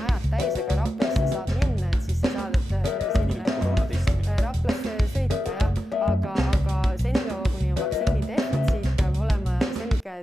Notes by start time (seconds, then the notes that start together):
0.09 muted fingered electric bass stroke, kick, open hi-hat
0.24 C#2, closed hi-hat
0.38 F#4 B4 E5, closed hi-hat, cowbell, muted conga, low conga
0.55 F#4 B4 F#5, muted fingered electric bass stroke, closed hi-hat
0.69 C#2, closed hi-hat, cowbell, high conga
0.85 closed hi-hat, high conga
1.00 F#4 B4 E5, snare, cowbell, muted conga
1.16 C#3 F#4 B4 E5, kick, closed hi-hat, muted conga, high conga
1.31 closed hi-hat, low conga
1.47 F1, snare, closed hi-hat
1.62 F#1, kick, closed hi-hat, cowbell, muted conga, low conga
1.77 closed hi-hat, muted conga
1.93 kick, closed hi-hat, high conga
2.08 E1, closed hi-hat
2.23 snare, cowbell, muted conga, high conga
2.38 closed hi-hat, muted conga, high conga
2.54 muted fingered electric bass stroke, kick, open hi-hat
2.69 F#1, closed hi-hat
2.84 G#4 A#4 E5, closed hi-hat, cowbell, muted conga, low conga
3.00 G#4 A#4 E5, muted fingered electric bass stroke, closed hi-hat
3.15 F#1, kick, closed hi-hat, cowbell, high conga
3.30 closed hi-hat, high conga
3.45 G#4 A#4 E5, snare, cowbell
3.61 F#2 G#4 A#4 E5, closed hi-hat, high conga
3.77 kick, closed hi-hat, low conga
3.93 F1, snare, closed hi-hat
4.07 F#1, kick, closed hi-hat, cowbell, low conga
4.23 closed hi-hat
4.38 kick, closed hi-hat, cowbell, high conga
4.54 E1, closed hi-hat
4.69 snare, cowbell, muted conga, high conga
4.84 snare, closed hi-hat, muted conga, high conga
4.99 muted fingered electric bass stroke, kick, open hi-hat
5.15 F#1, closed hi-hat
5.30 G#4 A#4 E5, closed hi-hat, cowbell, muted conga, low conga
5.45 G#4 A#4 F#5, muted fingered electric bass stroke, closed hi-hat
5.60 F#1, kick, closed hi-hat, cowbell, high conga
5.75 closed hi-hat, high conga
5.92 G#4 A#4 E5, cowbell, muted conga
6.08 F#2, muted conga, high conga
6.23 low conga
6.38 C2, snare
6.53 C#2, kick, closed hi-hat, cowbell, low conga
6.69 closed hi-hat, muted conga
6.84 kick, closed hi-hat, high conga
6.99 B1, closed hi-hat
7.14 snare, cowbell, muted conga, high conga
7.29 closed hi-hat, high conga
7.45 muted fingered electric bass stroke, kick, open hi-hat
7.60 C#2, closed hi-hat
7.76 F#4 B4 E5, closed hi-hat, cowbell, low conga
7.91 F#4 B4 E5, muted fingered electric bass stroke, closed hi-hat, muted conga
8.06 C#2, kick, closed hi-hat, cowbell, high conga
8.22 closed hi-hat, high conga
8.37 F#4 B4 E5, snare, cowbell
8.53 C#3 F#4 B4 E5, closed hi-hat, high conga
8.68 kick, closed hi-hat, low conga
8.83 C2, snare, closed hi-hat
8.98 C#2, kick, closed hi-hat, cowbell, muted conga, low conga
9.14 closed hi-hat
9.30 kick, closed hi-hat, high conga
9.45 B1, closed hi-hat
9.60 snare, cowbell, high conga
9.76 snare, closed hi-hat, muted conga, high conga
9.91 muted fingered electric bass stroke, kick, open hi-hat